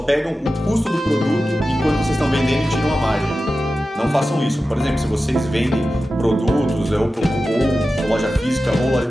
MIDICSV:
0, 0, Header, 1, 6, 480
1, 0, Start_track
1, 0, Key_signature, 0, "minor"
1, 0, Tempo, 750939
1, 299, Time_signature, 4, 2, 24, 8
1, 5780, End_track
2, 0, Start_track
2, 0, Title_t, "Overdriven electric guitar"
2, 0, Program_c, 0, 29
2, 554, Note_on_c, 0, 72, 71
2, 1013, Note_off_c, 0, 72, 0
2, 1034, Note_on_c, 0, 69, 67
2, 1155, Note_off_c, 0, 69, 0
2, 1163, Note_on_c, 0, 67, 63
2, 1391, Note_off_c, 0, 67, 0
2, 1406, Note_on_c, 0, 67, 74
2, 1519, Note_off_c, 0, 67, 0
2, 1519, Note_on_c, 0, 64, 73
2, 1743, Note_off_c, 0, 64, 0
2, 1759, Note_on_c, 0, 67, 78
2, 2685, Note_off_c, 0, 67, 0
2, 4638, Note_on_c, 0, 79, 69
2, 4757, Note_off_c, 0, 79, 0
2, 4772, Note_on_c, 0, 76, 80
2, 4884, Note_off_c, 0, 76, 0
2, 4884, Note_on_c, 0, 75, 78
2, 5012, Note_off_c, 0, 75, 0
2, 5012, Note_on_c, 0, 74, 78
2, 5108, Note_off_c, 0, 74, 0
2, 5127, Note_on_c, 0, 72, 75
2, 5347, Note_off_c, 0, 72, 0
2, 5359, Note_on_c, 0, 72, 86
2, 5780, Note_off_c, 0, 72, 0
2, 5780, End_track
3, 0, Start_track
3, 0, Title_t, "Clean electric guitar"
3, 0, Program_c, 1, 27
3, 293, Note_on_c, 1, 52, 63
3, 297, Note_on_c, 1, 57, 71
3, 300, Note_on_c, 1, 60, 79
3, 302, Note_on_c, 1, 67, 81
3, 449, Note_off_c, 1, 52, 0
3, 451, Note_off_c, 1, 57, 0
3, 453, Note_off_c, 1, 60, 0
3, 454, Note_off_c, 1, 67, 0
3, 775, Note_on_c, 1, 52, 71
3, 776, Note_on_c, 1, 57, 68
3, 779, Note_on_c, 1, 60, 66
3, 781, Note_on_c, 1, 67, 71
3, 931, Note_off_c, 1, 52, 0
3, 931, Note_off_c, 1, 57, 0
3, 933, Note_off_c, 1, 60, 0
3, 933, Note_off_c, 1, 67, 0
3, 1146, Note_on_c, 1, 67, 42
3, 1151, Note_on_c, 1, 60, 35
3, 1159, Note_on_c, 1, 57, 33
3, 1284, Note_off_c, 1, 67, 0
3, 1287, Note_off_c, 1, 60, 0
3, 1291, Note_off_c, 1, 57, 0
3, 1495, Note_on_c, 1, 52, 47
3, 1501, Note_on_c, 1, 57, 43
3, 1505, Note_on_c, 1, 60, 52
3, 1508, Note_on_c, 1, 67, 46
3, 1651, Note_off_c, 1, 52, 0
3, 1654, Note_off_c, 1, 57, 0
3, 1656, Note_off_c, 1, 60, 0
3, 1658, Note_off_c, 1, 67, 0
3, 1739, Note_on_c, 1, 52, 57
3, 1740, Note_on_c, 1, 57, 66
3, 1745, Note_on_c, 1, 60, 69
3, 1746, Note_on_c, 1, 67, 73
3, 1893, Note_off_c, 1, 52, 0
3, 1894, Note_off_c, 1, 57, 0
3, 1896, Note_off_c, 1, 60, 0
3, 1897, Note_off_c, 1, 67, 0
3, 2220, Note_on_c, 1, 57, 70
3, 2226, Note_on_c, 1, 60, 72
3, 2230, Note_on_c, 1, 65, 63
3, 2374, Note_off_c, 1, 57, 0
3, 2377, Note_off_c, 1, 60, 0
3, 2379, Note_off_c, 1, 65, 0
3, 2696, Note_on_c, 1, 57, 77
3, 2701, Note_on_c, 1, 60, 72
3, 2703, Note_on_c, 1, 65, 85
3, 2852, Note_off_c, 1, 57, 0
3, 2854, Note_off_c, 1, 60, 0
3, 2856, Note_off_c, 1, 65, 0
3, 3071, Note_on_c, 1, 65, 56
3, 3085, Note_on_c, 1, 60, 36
3, 3208, Note_off_c, 1, 65, 0
3, 3214, Note_off_c, 1, 60, 0
3, 3656, Note_on_c, 1, 57, 81
3, 3662, Note_on_c, 1, 60, 87
3, 3665, Note_on_c, 1, 65, 81
3, 3812, Note_off_c, 1, 57, 0
3, 3815, Note_off_c, 1, 60, 0
3, 3817, Note_off_c, 1, 65, 0
3, 4142, Note_on_c, 1, 52, 74
3, 4146, Note_on_c, 1, 57, 85
3, 4150, Note_on_c, 1, 60, 75
3, 4295, Note_off_c, 1, 52, 0
3, 4297, Note_off_c, 1, 57, 0
3, 4299, Note_off_c, 1, 60, 0
3, 4611, Note_on_c, 1, 52, 69
3, 4619, Note_on_c, 1, 57, 81
3, 4622, Note_on_c, 1, 60, 77
3, 4769, Note_off_c, 1, 52, 0
3, 4773, Note_off_c, 1, 57, 0
3, 4775, Note_off_c, 1, 60, 0
3, 4852, Note_on_c, 1, 60, 55
3, 4863, Note_on_c, 1, 57, 45
3, 5009, Note_off_c, 1, 60, 0
3, 5015, Note_off_c, 1, 57, 0
3, 5575, Note_on_c, 1, 52, 68
3, 5580, Note_on_c, 1, 57, 88
3, 5582, Note_on_c, 1, 60, 84
3, 5730, Note_off_c, 1, 52, 0
3, 5733, Note_off_c, 1, 57, 0
3, 5734, Note_off_c, 1, 60, 0
3, 5780, End_track
4, 0, Start_track
4, 0, Title_t, "Reed electric piano"
4, 0, Program_c, 2, 4
4, 1017, Note_on_c, 2, 55, 67
4, 1022, Note_on_c, 2, 59, 61
4, 1022, Note_on_c, 2, 60, 60
4, 1027, Note_on_c, 2, 64, 76
4, 1201, Note_off_c, 2, 55, 0
4, 1204, Note_off_c, 2, 59, 0
4, 1204, Note_off_c, 2, 60, 0
4, 1206, Note_off_c, 2, 64, 0
4, 1260, Note_on_c, 2, 55, 74
4, 1263, Note_on_c, 2, 59, 60
4, 1265, Note_on_c, 2, 60, 63
4, 1269, Note_on_c, 2, 64, 66
4, 1624, Note_off_c, 2, 55, 0
4, 1626, Note_off_c, 2, 59, 0
4, 1627, Note_off_c, 2, 60, 0
4, 1629, Note_off_c, 2, 64, 0
4, 1734, Note_on_c, 2, 55, 56
4, 1735, Note_on_c, 2, 59, 59
4, 1738, Note_on_c, 2, 60, 56
4, 1744, Note_on_c, 2, 64, 64
4, 2005, Note_off_c, 2, 55, 0
4, 2006, Note_off_c, 2, 59, 0
4, 2007, Note_off_c, 2, 60, 0
4, 2010, Note_off_c, 2, 64, 0
4, 2108, Note_on_c, 2, 59, 70
4, 2109, Note_on_c, 2, 55, 74
4, 2113, Note_on_c, 2, 60, 58
4, 2114, Note_on_c, 2, 64, 84
4, 2219, Note_off_c, 2, 59, 0
4, 2220, Note_off_c, 2, 55, 0
4, 2222, Note_off_c, 2, 60, 0
4, 2222, Note_off_c, 2, 64, 0
4, 3416, Note_on_c, 2, 53, 90
4, 3420, Note_on_c, 2, 57, 78
4, 3423, Note_on_c, 2, 64, 97
4, 3426, Note_on_c, 2, 60, 82
4, 3602, Note_off_c, 2, 53, 0
4, 3603, Note_off_c, 2, 57, 0
4, 3605, Note_off_c, 2, 64, 0
4, 3606, Note_off_c, 2, 60, 0
4, 3655, Note_on_c, 2, 53, 77
4, 3657, Note_on_c, 2, 57, 75
4, 3661, Note_on_c, 2, 60, 68
4, 3664, Note_on_c, 2, 64, 80
4, 3841, Note_off_c, 2, 53, 0
4, 3842, Note_off_c, 2, 57, 0
4, 3844, Note_off_c, 2, 60, 0
4, 3845, Note_off_c, 2, 64, 0
4, 3899, Note_on_c, 2, 53, 76
4, 3901, Note_on_c, 2, 57, 66
4, 3905, Note_on_c, 2, 60, 72
4, 3907, Note_on_c, 2, 64, 88
4, 3997, Note_off_c, 2, 53, 0
4, 3998, Note_off_c, 2, 57, 0
4, 4000, Note_off_c, 2, 60, 0
4, 4001, Note_off_c, 2, 64, 0
4, 4027, Note_on_c, 2, 53, 76
4, 4033, Note_on_c, 2, 60, 64
4, 4034, Note_on_c, 2, 57, 62
4, 4035, Note_on_c, 2, 64, 81
4, 4135, Note_off_c, 2, 57, 0
4, 4135, Note_off_c, 2, 60, 0
4, 4138, Note_off_c, 2, 64, 0
4, 4138, Note_on_c, 2, 52, 91
4, 4139, Note_off_c, 2, 53, 0
4, 4142, Note_on_c, 2, 57, 83
4, 4143, Note_on_c, 2, 60, 81
4, 4145, Note_on_c, 2, 64, 88
4, 4503, Note_off_c, 2, 52, 0
4, 4505, Note_off_c, 2, 57, 0
4, 4506, Note_off_c, 2, 60, 0
4, 4507, Note_off_c, 2, 64, 0
4, 4616, Note_on_c, 2, 52, 76
4, 4619, Note_on_c, 2, 60, 64
4, 4620, Note_on_c, 2, 57, 68
4, 4624, Note_on_c, 2, 64, 81
4, 4982, Note_off_c, 2, 52, 0
4, 4983, Note_off_c, 2, 60, 0
4, 4984, Note_off_c, 2, 57, 0
4, 4986, Note_off_c, 2, 64, 0
4, 5096, Note_on_c, 2, 52, 78
4, 5097, Note_on_c, 2, 57, 71
4, 5102, Note_on_c, 2, 60, 69
4, 5103, Note_on_c, 2, 64, 77
4, 5461, Note_off_c, 2, 52, 0
4, 5462, Note_off_c, 2, 57, 0
4, 5464, Note_off_c, 2, 60, 0
4, 5465, Note_off_c, 2, 64, 0
4, 5580, Note_on_c, 2, 52, 66
4, 5584, Note_on_c, 2, 57, 57
4, 5585, Note_on_c, 2, 60, 54
4, 5587, Note_on_c, 2, 64, 70
4, 5780, Note_off_c, 2, 52, 0
4, 5780, Note_off_c, 2, 57, 0
4, 5780, Note_off_c, 2, 60, 0
4, 5780, Note_off_c, 2, 64, 0
4, 5780, End_track
5, 0, Start_track
5, 0, Title_t, "Fingered electric bass"
5, 0, Program_c, 3, 33
5, 302, Note_on_c, 3, 33, 71
5, 519, Note_off_c, 3, 33, 0
5, 674, Note_on_c, 3, 45, 72
5, 1019, Note_on_c, 3, 33, 80
5, 1029, Note_off_c, 3, 45, 0
5, 1846, Note_off_c, 3, 33, 0
5, 1875, Note_on_c, 3, 31, 82
5, 1972, Note_off_c, 3, 31, 0
5, 1980, Note_on_c, 3, 33, 84
5, 2099, Note_off_c, 3, 33, 0
5, 2224, Note_on_c, 3, 38, 89
5, 2440, Note_off_c, 3, 38, 0
5, 2595, Note_on_c, 3, 50, 83
5, 2946, Note_on_c, 3, 38, 77
5, 2956, Note_off_c, 3, 50, 0
5, 3770, Note_off_c, 3, 38, 0
5, 3797, Note_on_c, 3, 36, 86
5, 3894, Note_off_c, 3, 36, 0
5, 3903, Note_on_c, 3, 35, 77
5, 4021, Note_off_c, 3, 35, 0
5, 4145, Note_on_c, 3, 33, 88
5, 4361, Note_off_c, 3, 33, 0
5, 4386, Note_on_c, 3, 31, 78
5, 4503, Note_off_c, 3, 31, 0
5, 4623, Note_on_c, 3, 31, 86
5, 4741, Note_off_c, 3, 31, 0
5, 4862, Note_on_c, 3, 31, 76
5, 5079, Note_off_c, 3, 31, 0
5, 5469, Note_on_c, 3, 36, 70
5, 5780, Note_off_c, 3, 36, 0
5, 5780, End_track
6, 0, Start_track
6, 0, Title_t, "Drums"
6, 4140, Note_on_c, 9, 42, 71
6, 4142, Note_on_c, 9, 36, 92
6, 4204, Note_off_c, 9, 42, 0
6, 4206, Note_off_c, 9, 36, 0
6, 4274, Note_on_c, 9, 42, 38
6, 4338, Note_off_c, 9, 42, 0
6, 4383, Note_on_c, 9, 42, 62
6, 4447, Note_off_c, 9, 42, 0
6, 4623, Note_on_c, 9, 42, 81
6, 4630, Note_on_c, 9, 38, 111
6, 4687, Note_off_c, 9, 42, 0
6, 4694, Note_off_c, 9, 38, 0
6, 4756, Note_on_c, 9, 42, 36
6, 4820, Note_off_c, 9, 42, 0
6, 4863, Note_on_c, 9, 42, 59
6, 4927, Note_off_c, 9, 42, 0
6, 4992, Note_on_c, 9, 42, 42
6, 5056, Note_off_c, 9, 42, 0
6, 5099, Note_on_c, 9, 42, 87
6, 5163, Note_off_c, 9, 42, 0
6, 5235, Note_on_c, 9, 42, 36
6, 5299, Note_off_c, 9, 42, 0
6, 5340, Note_on_c, 9, 42, 60
6, 5341, Note_on_c, 9, 36, 67
6, 5404, Note_off_c, 9, 42, 0
6, 5405, Note_off_c, 9, 36, 0
6, 5583, Note_on_c, 9, 42, 76
6, 5589, Note_on_c, 9, 38, 92
6, 5647, Note_off_c, 9, 42, 0
6, 5653, Note_off_c, 9, 38, 0
6, 5712, Note_on_c, 9, 42, 37
6, 5776, Note_off_c, 9, 42, 0
6, 5780, End_track
0, 0, End_of_file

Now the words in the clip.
pegam o custo do produto e quando vocês estão vendendo tiram a margem. Não façam isso. Por exemplo, se vocês vendem produtos ou, ou loja física ou loja